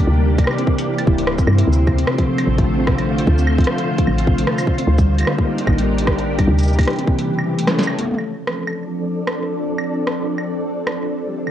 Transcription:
Already playing: A#3 D4 G4 D5
0.07 D2 C3 E3
0.18 G3
0.27 C3
0.38 C3 C4, kick, closed hi-hat, high woodblock
0.44 C3, cross-stick, high woodblock
0.51 high woodblock
0.59 C4, closed hi-hat
0.67 C3, kick
0.79 G3 C5, closed hi-hat
0.87 C3
0.99 G3, closed hi-hat, high woodblock
1.07 D1 E4, kick
1.18 C3, closed hi-hat
1.27 A#3, cross-stick
1.38 C4, kick, cabasa
1.47 G2 C3, high woodblock
1.58 E4, closed hi-hat
1.67 D2 C3 D3
1.73 A3, cabasa
1.79 C3 F4
1.87 C3, kick, high woodblock
1.98 C4, closed hi-hat
2.07 C3, cross-stick
2.18 F3, kick, closed hi-hat
2.27 C3
2.38 F3, closed hi-hat, high woodblock
2.47 A1 C3
2.58 A3, kick, closed hi-hat
2.67 F3
2.79 C4
2.87 C3, kick, cross-stick
2.98 F3, closed hi-hat, high woodblock
3.07 C3
3.18 C3, closed hi-hat
3.27 D2 C3, kick
3.38 C4, cabasa
3.47 C3, high woodblock
3.58 F3, kick, closed hi-hat
3.60 closed hi-hat
3.64 C3, cross-stick, closed hi-hat
3.78 F3, closed hi-hat
3.87 C3
3.98 A3, kick, closed hi-hat
4.07 A1 F3, high woodblock
4.18 C4, closed hi-hat
4.27 C3, kick
4.38 F3, closed hi-hat
4.47 C3, cross-stick
4.58 C3, closed hi-hat, cabasa, high woodblock
4.67 C3, kick
4.78 C4, closed hi-hat
4.87 D2 D3 D#4
4.97 G3 A#3, kick, cabasa
5.07 D3
5.17 G3 D4, closed hi-hat, high woodblock
5.21 high woodblock
5.23 high woodblock
5.25 D3, cross-stick, high woodblock
5.32 G4
5.38 A#3, kick
5.46 G3 A#4
5.58 D4, closed hi-hat
5.67 A1 D3, kick, high woodblock
5.78 G3, closed hi-hat
5.87 D3
5.98 D3, closed hi-hat
6.07 D3, kick, cross-stick
6.18 D4, closed hi-hat
6.27 D3
6.38 G3, kick, closed hi-hat, high woodblock
6.47 D2 C3 E3
6.58 G3, closed hi-hat, cabasa
6.63 cabasa
6.67 C3, cabasa
6.73 cabasa
6.78 A#3, kick, closed hi-hat, high woodblock
6.81 C4, closed hi-hat
6.83 closed hi-hat
6.85 G3, cross-stick, closed hi-hat
6.90 closed hi-hat
6.93 closed hi-hat
6.96 closed hi-hat
6.98 C4, closed hi-hat
7.07 C3, kick
7.18 G3, closed hi-hat
7.27 C#3
7.39 C#3 A3, high woodblock
7.47 E3 C#4
7.59 A3 A4, closed hi-hat
7.64 C#4 C#5, cross-stick, snare
7.79 A4, snare, closed hi-hat
7.83 cabasa
7.87 A3, high woodblock
7.99 A3, closed hi-hat, mid tom
8.01 mid tom
8.04 mid tom
8.07 F3, mid tom
8.11 mid tom
8.14 C4, mid tom
8.18 D4, high woodblock
8.23 D5
8.47 cross-stick
8.67 high woodblock
9.27 cross-stick, high woodblock
9.78 high woodblock
10.07 cross-stick
10.38 high woodblock
10.87 cross-stick, high woodblock
11.27 D3 G3
11.38 D#3 D4
11.45 A#3, high woodblock

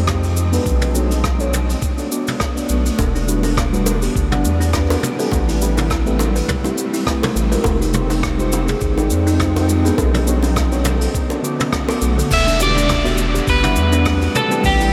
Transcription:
Already playing: F2 F3 G#3 C4 D#4
0.07 G#3 D#4 F4 G4 C5, kick, cross-stick, mid tom, cabasa
0.23 open hi-hat, cabasa
0.37 cabasa
0.52 B3 D4 F#4 A4 B4, open hi-hat, cabasa
0.66 B1 A3 B3 D4, kick, cabasa
0.82 mid tom, open hi-hat, cabasa
0.94 B3 D4 F#4 A4 C#5, cabasa
1.11 open hi-hat, cabasa
1.24 kick, cross-stick, cabasa
1.39 B3 D4 F#4 A4 C#5, cabasa
1.54 mid tom, cabasa
1.69 open hi-hat, cabasa
1.82 kick, cabasa
1.97 B3 D4 F#4 A4 D5, open hi-hat, cabasa
2.10 B3 D4 F#4 A4 D5, cabasa
2.27 mid tom, open hi-hat, cabasa
2.40 kick, cross-stick, cabasa
2.56 B3 D4 F#4 A4 D5, open hi-hat, cabasa
2.69 B1, cabasa
2.86 open hi-hat, cabasa
2.99 E1 E3 G3 B3 F#5, kick, high bongo, cabasa
3.15 D4, open hi-hat, cabasa
3.27 G3 D4 E4 F#4 B4, cabasa
3.43 D4, open hi-hat, high bongo, cabasa
3.57 kick, cross-stick, mid tom, cabasa
3.72 G3 D4 E4 F#4 B4, cabasa
3.86 high bongo, cabasa
4.02 G4, open hi-hat, cabasa
4.16 G1, kick, cabasa
4.31 G3 D4 E4 D5 F#5, mid tom, high bongo, cabasa
4.45 E2, cabasa
4.60 D4, open hi-hat, cabasa
4.73 A3 C4 E4 G4 B4, kick, cross-stick, cabasa
4.90 F#4, open hi-hat, high bongo, cabasa
5.03 A3 C4, mid tom, cabasa
5.18 A3 C4 E4 G4 A4 B4, open hi-hat, cabasa
5.32 A1, kick, high bongo, cabasa
5.48 E4, open hi-hat, cabasa
5.61 A3 C4 E4 G4 B4, cabasa
5.77 E4, mid tom, open hi-hat, high bongo, cabasa
5.90 kick, cross-stick, cabasa
6.05 A3 C4 E4 G4 A4 B4, cabasa
6.19 high bongo, cabasa
6.36 B4, open hi-hat, cabasa
6.49 kick, mid tom, cabasa
6.64 A3 C4 E4 G4, high bongo, cabasa
6.78 cabasa
6.94 E4, open hi-hat, cabasa
7.06 A3 C4 E4 G4 B4, kick, cross-stick, cabasa
7.22 A4, mid tom, open hi-hat, high bongo, cabasa
7.36 A1, cabasa
7.51 G#3 D#4 F4 G4 A#4 B4, open hi-hat, cabasa
7.64 F1 F3 G#3 D#4 G5, kick, high bongo, cabasa
7.81 D#4, open hi-hat, cabasa
7.93 G#3 D#4 F4 G4 C5, mid tom, cabasa
8.10 D#4, open hi-hat, high bongo, cabasa
8.23 kick, cross-stick, cabasa
8.38 G#3 D#4 F4 G4 C5, cabasa
8.52 high bongo, cabasa
8.68 G#4, mid tom, open hi-hat, cabasa
8.81 G#1, kick, cabasa
8.96 G#3 D#4 F4 D5 G5, high bongo, cabasa
9.10 F2, cabasa
9.27 D#4, open hi-hat, cabasa
9.39 G#3 D#4 F4 C5 G5, kick, cross-stick, mid tom, cabasa
9.56 G4, open hi-hat, high bongo, cabasa
9.69 cabasa
9.84 B3 D4 F#4 G#4 A4 B4, open hi-hat, cabasa
9.98 B1 D3 A3 B3, kick, high bongo, cabasa
10.14 C#4, mid tom, open hi-hat, cabasa
10.26 B3 D4 F#4 A4 C#5, cabasa
10.43 C#4, open hi-hat, high bongo, cabasa
10.56 kick, cross-stick, cabasa
10.71 B3 D4 F#4 A4 C#5, open hi-hat, cabasa
10.85 mid tom, high bongo, cabasa
11.01 A4, open hi-hat, cabasa
11.15 kick, cabasa
11.29 B3 C#4 D4 F#4 A4 D5, high bongo, cabasa
11.42 D3 B3 F#4 A4 D6, cabasa
11.60 C#4, mid tom, open hi-hat, cabasa
11.73 kick, cross-stick, cabasa
11.88 D3 B3 F#4 A4 D6, open hi-hat, high bongo, cabasa
12.02 B1, cabasa
12.18 A4, open hi-hat, cabasa
12.31 E1 E3 G3 B3 D4 E5 F#5, kick, open hi-hat, crash, downlifter, cabasa
12.47 D4, open hi-hat, cabasa
12.59 B3 E4 F#4 G4 D5, cabasa
12.63 D5
12.76 D4, cabasa
12.89 kick, cross-stick, mid tom, open hi-hat, cabasa
13.04 B3 E4 F#4 G4 D5, open hi-hat, cabasa
13.18 cabasa
13.34 G4, cabasa
13.47 G1 B4, kick, open hi-hat, cabasa
13.62 G3 B3 D4 E4 E5 F#5, mid tom, open hi-hat, cabasa
13.76 E2, cabasa
13.92 D4, cabasa
14.05 A3 C4 E4 G4 B4, kick, cross-stick, open hi-hat, cabasa
14.21 F#4, open hi-hat, cabasa
14.35 A3 C4 A4, mid tom, cabasa
14.50 A3 C4 E4 G4 A4 B4, cabasa
14.64 A1 G4, kick, open hi-hat, cabasa
14.80 E4, open hi-hat, cabasa

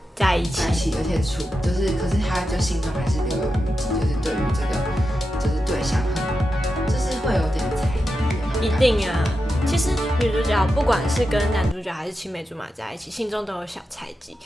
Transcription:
0.21 F#4 C#5 G#5, kick, closed hi-hat
0.33 F#1 F#4, closed hi-hat
0.45 E4, open hi-hat, mid tom
0.57 F#1 A4, closed hi-hat
0.69 F#5, kick, closed hi-hat
0.81 C#5, closed hi-hat, mid tom
0.92 F#1 C#5, open hi-hat
1.04 F#1 E4, closed hi-hat
1.16 A4, kick, closed hi-hat, mid tom
1.28 F#1 F#4, closed hi-hat
1.40 A4, open hi-hat
1.52 F#1 C#5, closed hi-hat, mid tom
1.64 F#4, kick, closed hi-hat
1.76 F#4
1.88 F#1 E4, open hi-hat, mid tom
2.00 F#1 A4, closed hi-hat
2.12 F#5, kick, closed hi-hat
2.24 F#1 C#5, closed hi-hat, mid tom
2.35 C#5, open hi-hat
2.47 F#1 E4, closed hi-hat
2.59 A4, kick, closed hi-hat, mid tom
2.71 F#4, closed hi-hat
2.83 F#1 A4, open hi-hat
2.95 F#1 C#5, closed hi-hat, mid tom
3.07 F#4, kick, closed hi-hat
3.19 F#1 F#4, closed hi-hat
3.31 E4, open hi-hat, mid tom
3.43 F#1 A4, closed hi-hat
3.54 F#5, kick, closed hi-hat
3.66 C#5, closed hi-hat, mid tom
3.78 F#1 C#5, open hi-hat
3.90 F#1 E4, closed hi-hat
4.02 A4, kick, closed hi-hat, mid tom
4.14 F#1 F#4, closed hi-hat
4.26 F#3 C#4 F#4 A4, open hi-hat
4.38 F#1 C#5, closed hi-hat, mid tom
4.49 F#4, kick, closed hi-hat
4.62 F#3 C#4 F#4, closed hi-hat
4.73 F#1 E4, open hi-hat, mid tom
4.85 F#1 A4, closed hi-hat
4.97 F#5, kick, closed hi-hat
5.09 F#1 C#5, closed hi-hat, mid tom
5.21 C#5, open hi-hat
5.33 F#1 E4, closed hi-hat
5.45 A4, kick, closed hi-hat, mid tom
5.57 F#4
5.69 F#1 A4, open hi-hat
5.81 F#1 C#5, closed hi-hat, mid tom
5.92 F#4, kick, closed hi-hat
6.04 F#1 F#4, closed hi-hat
6.16 F#3 C#4 E4 F#4, open hi-hat, mid tom
6.28 F#1 A4, closed hi-hat
6.40 F#5, kick, closed hi-hat
6.52 F#3 C#4 F#4 C#5, closed hi-hat, mid tom
6.64 F#1 C#5, open hi-hat
6.76 F#1 E4, closed hi-hat
6.88 A4, kick, closed hi-hat, mid tom
7.00 F#1 F#4, closed hi-hat
7.11 A4, open hi-hat
7.23 F#1 G#4, closed hi-hat, mid tom
7.35 C#5, kick, closed hi-hat
7.47 C#5, closed hi-hat
7.59 F#1 F#4, open hi-hat, mid tom
7.71 F#1 A4, closed hi-hat
7.83 D4 A4 D5 E5, kick, closed hi-hat
7.95 D2 A4, snare, closed hi-hat
8.07 D3 A3 D4 B4, closed hi-hat, open hi-hat, mid tom
8.19 D2 C#4, closed hi-hat
8.30 F#4, finger snap, kick, snare, closed hi-hat
8.43 D3 A3 D4, snare, closed hi-hat, mid tom
8.54 D2 A4, closed hi-hat, open hi-hat
8.67 D2 A4, closed hi-hat
8.78 D4, kick, closed hi-hat, mid tom
8.90 D2 D4, snare, closed hi-hat
9.02 C#4, closed hi-hat, open hi-hat
9.14 D2 F#4, closed hi-hat, mid tom
9.25 D5, finger snap, kick, snare, closed hi-hat
9.38 A4
9.49 D2 B4, closed hi-hat, open hi-hat, mid tom
9.62 D2 C#4, closed hi-hat
9.73 F#4, kick, closed hi-hat
9.86 D2 D4, closed hi-hat, mid tom
9.97 D3 A3 D4 A4, closed hi-hat, open hi-hat
10.09 D2 A4, closed hi-hat
10.20 D4, finger snap, kick, snare, closed hi-hat, mid tom
10.33 D3 A3 D4, closed hi-hat
10.44 D2 C#4, closed hi-hat, open hi-hat
10.57 D2 F#4, closed hi-hat, mid tom
10.69 D5, kick, closed hi-hat
10.81 D2 A4, finger snap, closed hi-hat
10.93 B4, closed hi-hat, open hi-hat, mid tom
11.05 D2 C#4, closed hi-hat
11.16 F#4, finger snap, kick, snare, closed hi-hat
11.28 D4, closed hi-hat, mid tom
11.40 D2 A4, closed hi-hat, open hi-hat
11.52 D2 A4, snare, closed hi-hat
11.64 D4, kick, closed hi-hat, mid tom

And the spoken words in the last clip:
在一起。在一起，而且处就是，可是他就心中还是留有余悸，就是对于这个就是对象很，就是会有点猜疑的那种一感觉。定啊。嗯，其实女主角不管是跟男主角还是青梅竹马在一起，心中都有小猜忌。